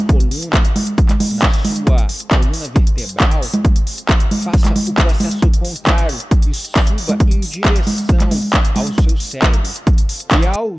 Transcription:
0.09 kick loud
0.09 closed hi-hat medium
0.20 closed hi-hat medium
0.31 open hi-hat loud
0.42 closed hi-hat medium
0.54 kick loud
0.54 clap loud
0.54 closed hi-hat medium
0.65 closed hi-hat medium
0.76 open hi-hat loud
0.76 high conga medium
0.87 closed hi-hat medium
0.98 kick loud
0.98 closed hi-hat medium
1.09 clap soft
1.09 closed hi-hat medium
1.09 high conga medium
1.20 open hi-hat loud
1.20 high conga medium
1.31 open hi-hat medium
1.42 kick loud
1.42 clap loud
1.42 closed hi-hat medium
1.54 closed hi-hat medium
1.65 open hi-hat loud
1.65 high conga medium
1.76 closed hi-hat medium
1.87 kick loud
1.87 closed hi-hat medium
1.98 closed hi-hat medium
2.09 open hi-hat loud
2.20 closed hi-hat medium
2.31 kick loud
2.31 clap loud
2.31 closed hi-hat medium
2.42 closed hi-hat medium
2.54 open hi-hat loud
2.65 closed hi-hat medium
2.76 kick loud
2.76 closed hi-hat medium
2.87 closed hi-hat medium
2.98 open hi-hat loud
3.09 closed hi-hat medium
3.20 kick loud
3.20 clap loud
3.20 closed hi-hat medium
3.31 closed hi-hat medium
3.42 open hi-hat loud
3.54 closed hi-hat medium
3.54 high conga medium
3.65 kick loud
3.65 closed hi-hat medium
3.76 closed hi-hat medium
3.87 open hi-hat loud
3.98 closed hi-hat medium
4.09 kick loud
4.09 clap loud
4.09 closed hi-hat medium
4.20 closed hi-hat medium
4.31 open hi-hat loud
4.31 high conga medium
4.42 closed hi-hat medium
4.53 kick loud
4.53 closed hi-hat medium
4.65 clap soft
4.65 closed hi-hat medium
4.65 high conga medium
4.76 open hi-hat loud
4.76 high conga medium
4.87 closed hi-hat medium
4.98 kick loud
4.98 clap loud
4.98 closed hi-hat medium
5.09 closed hi-hat medium
5.20 open hi-hat loud
5.20 high conga medium
5.31 closed hi-hat medium
5.42 kick loud
5.42 closed hi-hat medium
5.53 closed hi-hat medium
5.65 open hi-hat loud
5.76 closed hi-hat medium
5.87 kick loud
5.87 clap loud
5.87 closed hi-hat medium
5.98 closed hi-hat medium
6.09 open hi-hat loud
6.20 closed hi-hat medium
6.31 kick loud
6.31 closed hi-hat medium
6.42 closed hi-hat medium
6.54 open hi-hat loud
6.65 closed hi-hat medium
6.76 kick loud
6.76 clap loud
6.76 closed hi-hat medium
6.87 closed hi-hat medium
6.98 open hi-hat loud
7.09 closed hi-hat medium
7.09 high conga medium
7.20 kick loud
7.20 closed hi-hat medium
7.31 closed hi-hat medium
7.42 open hi-hat loud
7.53 closed hi-hat medium
7.65 kick loud
7.65 clap loud
7.65 closed hi-hat medium
7.76 closed hi-hat medium
7.87 open hi-hat loud
7.87 high conga medium
7.98 closed hi-hat medium
8.09 kick loud
8.09 closed hi-hat medium
8.20 clap soft
8.20 closed hi-hat medium
8.20 high conga medium
8.31 open hi-hat loud
8.31 high conga medium
8.42 open hi-hat medium
8.53 kick loud
8.53 clap loud
8.53 closed hi-hat medium
8.65 closed hi-hat medium
8.76 open hi-hat loud
8.76 high conga medium
8.87 closed hi-hat medium
8.98 kick loud
8.98 closed hi-hat medium
9.09 closed hi-hat medium
9.20 open hi-hat loud
9.31 closed hi-hat medium
9.42 kick loud
9.42 clap loud
9.42 closed hi-hat medium
9.53 closed hi-hat medium
9.65 open hi-hat loud
9.76 closed hi-hat medium
9.87 kick loud
9.87 closed hi-hat medium
9.98 closed hi-hat medium
10.09 open hi-hat loud
10.20 closed hi-hat medium
10.31 kick loud
10.31 clap loud
10.31 closed hi-hat medium
10.42 closed hi-hat medium

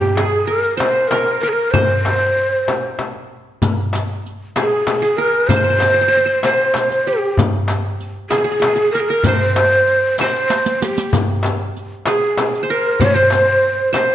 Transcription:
0.00 0.29 F4 medium
0.00 0.17 G4 medium
0.00 0.24 G4 medium
0.16 0.47 G#4 medium
0.16 1.39 G#4 medium
0.16 darbuka tek medium
0.16 frame drum medium
0.46 0.77 A#4 medium
0.46 1.11 A#4 medium
0.77 1.73 C5 medium
0.77 1.09 C5 medium
0.77 darbuka tek medium
0.77 frame drum medium
1.08 1.39 A#4 medium
1.08 1.43 A#4 medium
1.08 darbuka tek medium
1.08 frame drum medium
1.40 1.50 A#4 medium
1.40 2.56 A#4 medium
1.48 1.54 G#4 medium
1.53 1.73 A#4 medium
1.71 2.98 C5 medium
1.71 2.95 C5 medium
1.71 frame drum medium
1.71 darbuka dum medium
2.05 darbuka tek medium
2.05 frame drum medium
2.36 darbuka ka soft
2.68 darbuka tek medium
2.68 frame drum medium
2.99 darbuka tek medium
2.99 frame drum medium
3.15 darbuka ka soft
3.62 riq medium
3.62 darbuka dum medium
3.62 frame drum medium
3.93 riq medium
3.93 darbuka tek medium
3.93 frame drum medium
4.26 riq soft
4.56 5.02 G#4 medium
4.56 riq soft
4.56 darbuka tek medium
4.56 frame drum medium
4.60 5.18 G#4 medium
4.87 riq soft
4.87 darbuka tek medium
4.87 frame drum medium
5.02 6.23 G#4 medium
5.02 riq soft
5.02 darbuka ka soft
5.17 5.49 A#4 medium
5.17 6.31 A#4 medium
5.47 6.43 C5 loud
5.47 5.56 C5 medium
5.47 riq medium
5.47 darbuka dum medium
5.47 frame drum medium
5.56 5.64 C5 medium
5.64 5.69 C5 medium
5.70 5.78 C5 medium
5.78 5.85 C5 medium
5.78 riq medium
5.78 darbuka tek medium
5.78 frame drum medium
5.86 5.94 C5 soft
5.94 6.01 C5 medium
6.01 6.08 C5 medium
6.08 6.17 C5 medium
6.13 riq soft
6.17 6.25 C5 soft
6.26 6.44 C5 medium
6.43 7.09 C5 medium
6.43 7.50 C5 medium
6.43 riq soft
6.43 darbuka tek medium
6.43 frame drum medium
6.74 riq soft
6.74 darbuka tek medium
6.74 frame drum medium
6.90 riq soft
6.90 darbuka ka soft
7.07 8.36 G4 medium
7.07 7.39 G4 medium
7.37 riq medium
7.37 darbuka dum medium
7.37 frame drum medium
7.68 riq soft
7.68 darbuka tek medium
7.68 frame drum medium
8.00 riq soft
8.30 8.89 G#4 medium
8.30 8.37 G#4 medium
8.30 riq medium
8.30 darbuka tek medium
8.30 frame drum medium
8.38 8.44 G#4 soft
8.44 8.51 G#4 medium
8.52 8.59 G#4 soft
8.60 8.67 G#4 medium
8.60 riq soft
8.60 darbuka tek medium
8.60 frame drum medium
8.68 8.75 G#4 soft
8.76 9.97 G#4 medium
8.76 riq soft
8.76 darbuka ka soft
8.92 9.02 A#4 medium
8.92 9.10 A#4 medium
9.00 9.10 G#4 medium
9.09 9.28 A#4 medium
9.09 10.23 A#4 medium
9.24 10.19 C5 loud
9.24 riq medium
9.24 darbuka dum medium
9.24 frame drum medium
9.28 10.20 C5 medium
9.56 riq soft
9.56 darbuka tek medium
9.56 frame drum medium
9.87 riq soft
9.87 darbuka ka soft
10.18 10.86 C5 medium
10.18 11.26 C5 medium
10.18 riq soft
10.18 darbuka tek medium
10.18 frame drum medium
10.50 riq soft
10.50 darbuka tek medium
10.66 riq medium
10.66 darbuka ka soft
10.82 12.13 G4 soft
10.82 11.14 G4 medium
10.82 riq medium
10.98 riq medium
11.13 riq medium
11.13 darbuka dum medium
11.13 frame drum medium
11.43 riq soft
11.43 darbuka tek medium
11.43 frame drum medium
11.76 riq soft
12.06 13.28 G#4 medium
12.06 12.73 G#4 medium
12.06 riq soft
12.06 darbuka tek medium
12.06 frame drum medium
12.38 riq soft
12.38 darbuka tek medium
12.38 frame drum medium
12.53 riq soft
12.53 darbuka ka soft
12.63 13.00 C5 medium
12.70 13.83 A#4 medium
12.70 13.03 A#4 medium
13.00 13.15 C5 medium
13.00 13.06 C5 loud
13.00 riq medium
13.00 darbuka dum medium
13.00 frame drum medium
13.05 13.16 C#5 medium
13.14 13.94 C5 loud
13.14 13.92 C5 medium
13.30 riq soft
13.30 darbuka tek medium
13.30 frame drum medium
13.93 14.14 C5 medium
13.93 riq soft
13.93 darbuka tek medium
13.93 frame drum medium

